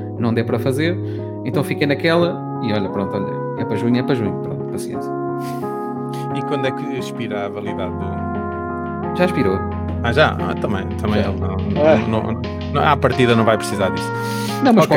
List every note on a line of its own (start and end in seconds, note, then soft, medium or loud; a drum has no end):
0.00 0.83 G#2 medium
0.00 2.17 G#2 medium
0.00 0.15 F#3 medium
0.00 2.28 B3 medium
0.00 1.18 D#4 medium
0.00 2.18 F4 medium
0.00 0.50 G#4 medium
0.00 2.17 B4 medium
0.00 open hi-hat soft
0.17 1.52 F#3 medium
0.17 open hi-hat soft
0.34 open hi-hat soft
0.50 1.86 G#4 medium
0.68 open hi-hat soft
0.85 2.26 G#2 medium
0.85 open hi-hat medium
1.02 open hi-hat soft
1.19 2.81 D#4 medium
1.53 2.26 F#3 medium
1.53 open hi-hat medium
1.70 open hi-hat soft
1.87 2.21 G#4 medium
2.14 2.23 A#4 medium
2.21 7.62 C#3 medium
2.21 3.56 C#3 medium
2.21 13.08 B3 medium
2.21 7.62 F4 medium
2.21 3.23 G#4 medium
2.21 2.91 G#4 medium
2.21 open hi-hat soft
2.38 open hi-hat soft
2.55 5.27 B3 medium
2.72 open hi-hat soft
2.89 4.25 G#3 medium
2.89 3.59 B4 loud
2.89 open hi-hat medium
3.06 open hi-hat soft
3.23 4.59 G#4 medium
3.40 open hi-hat soft
3.57 4.93 C#3 medium
3.57 3.85 A#4 medium
3.57 open hi-hat medium
3.74 open hi-hat soft
3.85 3.93 A#4 medium
3.91 6.63 F4 medium
3.91 4.60 G#4 medium
4.26 5.62 G#3 medium
4.26 open hi-hat medium
4.43 open hi-hat soft
4.51 open hi-hat soft
4.60 4.94 G#4 medium
4.60 open hi-hat soft
4.68 open hi-hat soft
4.94 6.29 C#3 medium
4.94 5.58 F4 medium
4.94 5.96 G#4 medium
4.94 open hi-hat soft
5.28 7.73 B3 soft
5.45 open hi-hat soft
5.62 6.98 G#3 medium
5.62 5.94 G#4 medium
5.62 open hi-hat medium
5.95 7.28 G#4 medium
5.95 7.32 G#4 medium
6.13 open hi-hat soft
6.30 7.72 C#3 medium
6.30 open hi-hat medium
6.47 open hi-hat soft
6.65 8.16 F4 medium
6.98 8.34 G#3 medium
6.98 open hi-hat medium
7.15 open hi-hat soft
7.33 7.67 G#4 medium
7.66 13.08 F2 medium
7.66 13.08 D#3 medium
7.66 9.03 F3 medium
7.66 13.08 G#3 medium
7.66 9.04 F4 medium
7.66 8.69 G#4 medium
7.66 open hi-hat medium
7.84 open hi-hat soft
8.01 10.72 B3 medium
8.18 open hi-hat soft
8.35 9.71 G#3 medium
8.35 open hi-hat medium
8.52 open hi-hat soft
8.69 10.05 G#4 medium
8.86 open hi-hat soft
9.03 10.39 F3 medium
9.03 10.05 G#4 loud
9.03 open hi-hat soft
9.20 open hi-hat soft
9.37 12.08 D#4 medium
9.71 11.07 G#3 medium
9.71 open hi-hat medium
9.89 open hi-hat soft
10.05 10.39 G#4 medium
10.39 11.75 F3 medium
10.39 11.41 G#4 medium
10.39 open hi-hat medium
10.57 open hi-hat soft
10.73 13.19 B3 soft
10.91 open hi-hat soft
11.07 12.43 G#3 medium
11.07 open hi-hat medium
11.25 open hi-hat soft
11.41 12.77 G#4 medium
11.59 open hi-hat soft
11.70 open hi-hat soft
11.75 14.05 F3 medium
11.75 open hi-hat medium
11.80 open hi-hat soft
11.84 open hi-hat soft
11.88 open hi-hat soft
11.93 open hi-hat soft
11.97 open hi-hat soft
12.01 open hi-hat soft
12.05 open hi-hat soft
12.10 13.72 D#4 medium
12.44 13.18 G#3 medium
12.44 open hi-hat medium
12.61 open hi-hat soft
12.78 13.12 G#4 medium
13.12 14.69 A#2 medium
13.12 14.69 G#3 medium
13.12 14.48 A#3 medium
13.12 14.69 C#4 medium
13.12 13.75 F4 medium
13.12 14.14 G#4 medium
13.12 open hi-hat medium
13.29 open hi-hat soft
13.46 13.79 C#4 medium
13.63 open hi-hat soft
13.73 13.82 B4 medium
13.80 14.69 C#4 medium
13.80 14.48 A#4 loud
13.97 open hi-hat medium
14.14 14.69 G#4 medium
14.31 open hi-hat soft
14.48 14.69 A#3 medium
14.48 14.69 G#4 medium
14.48 open hi-hat medium
14.65 open hi-hat soft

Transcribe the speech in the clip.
não dê para fazer. Então fiquei naquela e olha, pronto, olha, é para junho, é para junho, pronto, paciência. E quando é que expira a validade do. Já expirou. Ah, já? Ah, também, também já. ele não, não, ah. não, não, à partida não vai precisar disso. Não, mas okay.